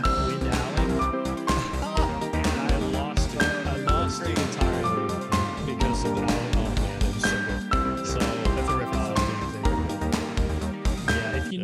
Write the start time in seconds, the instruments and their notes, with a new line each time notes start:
0.04 analog synth bass C2, analog synth pad E3 G3 C4 G4, synth arpeggio sound E3, synth keys C4 E4 G4 C5, grand piano E6, kick, crash
0.17 analog synth bass C2, synth arpeggio sound G3
0.29 synth arpeggio sound E3, closed hi-hat
0.41 analog synth bass C2, synth arpeggio sound C4, closed hi-hat
0.53 analog synth bass C2, snare, clap
0.65 synth arpeggio sound E4
0.77 analog synth bass C2, synth arpeggio sound E3, synth keys C4 E4 G4 A#4, kick, closed hi-hat
0.89 analog synth bass C2, synth arpeggio sound E5, closed hi-hat
0.99 analog synth bass C2, synth arpeggio sound E3, grand piano D6, closed hi-hat
1.13 synth keys C4 E4 G4 C5, synth arpeggio sound G5
1.25 analog synth bass C2, synth arpeggio sound E3, closed hi-hat
1.37 synth arpeggio sound C6, closed hi-hat
1.47 analog synth bass C2, synth arpeggio sound E3, grand piano C6, snare, clap
1.61 synth arpeggio sound E6
1.73 analog synth bass C2, synth arpeggio sound E3, open hi-hat
1.85 synth arpeggio sound G3, closed hi-hat
1.95 analog synth bass D#2, analog synth pad D#3 A#3, synth arpeggio sound D#3, synth keys A#3 D#4 G4 A#4, grand piano A#5, kick, closed hi-hat
2.09 analog synth bass D#2, synth arpeggio sound G3
2.21 synth arpeggio sound D#3, synth keys A#3 D#4 G4 A#4, closed hi-hat
2.33 analog synth bass D#2, synth arpeggio sound A#3, synth keys A#3 D#4 G4 A#4, closed hi-hat
2.45 analog synth bass D#2, snare, clap
2.57 synth arpeggio sound D#4
2.69 analog synth bass D#2, synth arpeggio sound D#3, kick, closed hi-hat
2.81 analog synth bass D#2, synth arpeggio sound D#5, closed hi-hat
2.93 analog synth bass D#2, synth arpeggio sound D#3, closed hi-hat
3.05 synth arpeggio sound G5
3.17 analog synth bass D#2, synth arpeggio sound D#3, kick, closed hi-hat
3.29 synth arpeggio sound A#5, closed hi-hat
3.40 analog synth bass D#2, synth arpeggio sound D#3, grand piano G6, snare, clap
3.53 synth arpeggio sound D#6
3.65 analog synth bass D#2, synth arpeggio sound D#3, open hi-hat
3.77 synth arpeggio sound G3, closed hi-hat
3.87 analog synth bass F2, analog synth pad C3 A3 F4, synth arpeggio sound G3, synth keys C4 F4 G4 A4, grand piano E6, kick, closed hi-hat
4.01 analog synth bass F2, synth arpeggio sound A3
4.13 synth arpeggio sound G3, closed hi-hat
4.25 analog synth bass F2, synth arpeggio sound C4, closed hi-hat
4.37 analog synth bass F2, snare, clap
4.49 synth arpeggio sound F4
4.61 analog synth bass F2, synth arpeggio sound G3, synth keys C4 F4 G4 A4, kick, closed hi-hat
4.73 analog synth bass F2, synth arpeggio sound G4, closed hi-hat
4.84 analog synth bass F2, synth arpeggio sound G3, grand piano D6, closed hi-hat
4.97 synth keys C4 F4 G4 C5, synth arpeggio sound A4
5.09 analog synth bass F2, synth arpeggio sound G3, closed hi-hat
5.21 synth arpeggio sound C5, closed hi-hat
5.32 analog synth bass F2, synth arpeggio sound G3, grand piano C6, snare, clap
5.45 synth arpeggio sound F5
5.57 analog synth bass F1, synth arpeggio sound G3, open hi-hat
5.69 synth arpeggio sound A3, closed hi-hat
5.80 analog synth bass G1, analog synth pad D3 A#3 G4, synth arpeggio sound G3, synth keys A#3 D4 G4 A#4, grand piano A#5, kick, closed hi-hat
5.93 analog synth bass G1, synth arpeggio sound A#3
6.05 synth arpeggio sound G3, synth keys A#3 D4 G4 A#4, closed hi-hat
6.17 analog synth bass G1, synth keys A#3 D4 G4 A#4, synth arpeggio sound D4, closed hi-hat
6.29 analog synth bass G1, snare, clap
6.41 synth arpeggio sound G4
6.53 analog synth bass G1, synth arpeggio sound G3, kick, closed hi-hat
6.65 analog synth bass G1, synth arpeggio sound G5, closed hi-hat
6.77 analog synth bass G1, synth arpeggio sound G3, kick, closed hi-hat
6.89 synth arpeggio sound A#5
7.01 analog synth bass G1, synth arpeggio sound G3, kick, closed hi-hat
7.13 synth arpeggio sound D6, closed hi-hat
7.24 analog synth bass G1, synth arpeggio sound G3, grand piano G6, snare, clap
7.37 synth arpeggio sound G6
7.49 analog synth bass A#1, synth arpeggio sound G3, open hi-hat
7.61 synth arpeggio sound A#3, closed hi-hat
7.71 analog synth bass C2, analog synth pad E3 G3 C4, synth arpeggio sound G3, synth keys C4 E4 G4 C5, grand piano E6, kick, closed hi-hat
7.85 analog synth bass C2, synth arpeggio sound C4
7.97 synth arpeggio sound G3, closed hi-hat
8.09 analog synth bass C2, synth arpeggio sound E4, closed hi-hat
8.21 analog synth bass C2, snare, clap
8.33 synth arpeggio sound G4
8.45 analog synth bass C2, synth arpeggio sound G3, synth keys C4 E4 G4 C5, kick, closed hi-hat
8.57 analog synth bass C2, synth arpeggio sound G5, closed hi-hat
8.68 analog synth bass C2, synth arpeggio sound G3, grand piano D6, closed hi-hat
8.81 synth keys C4 E4 G4 C5, synth arpeggio sound C6
8.93 analog synth bass C2, synth arpeggio sound G3, closed hi-hat
9.05 synth arpeggio sound E6, closed hi-hat
9.16 analog synth bass C2, synth arpeggio sound G3, grand piano C6, snare, clap
9.29 synth arpeggio sound G6
9.41 analog synth bass C2, synth arpeggio sound G3, open hi-hat
9.53 synth arpeggio sound C4, closed hi-hat
9.63 analog synth bass D#2, analog synth pad D#3 G3 A#3, synth arpeggio sound G3, synth keys A#3 D#4 G4 A#4, grand piano A#5, kick, closed hi-hat
9.77 analog synth bass D#2, synth arpeggio sound A#3
9.89 synth arpeggio sound G3, synth keys A#3 D#4 G4 A#4, closed hi-hat
10.01 analog synth bass D#2, synth keys A#3 D#4 G4 A#4, synth arpeggio sound D#4, closed hi-hat
10.13 analog synth bass D#2, snare, clap
10.25 synth arpeggio sound G4
10.37 analog synth bass D#2, synth arpeggio sound G3, kick, closed hi-hat
10.49 analog synth bass D#2, synth arpeggio sound G5, closed hi-hat
10.61 analog synth bass D#2, synth arpeggio sound G3, closed hi-hat
10.73 synth arpeggio sound A#5
10.85 analog synth bass D#2, synth arpeggio sound G3, kick, closed hi-hat
10.97 synth arpeggio sound D#6, closed hi-hat
11.08 analog synth bass D#2, synth arpeggio sound G3, grand piano G6, snare, clap
11.21 synth arpeggio sound G6
11.33 analog synth bass D#2, synth arpeggio sound G3, open hi-hat
11.45 synth arpeggio sound A#3, closed hi-hat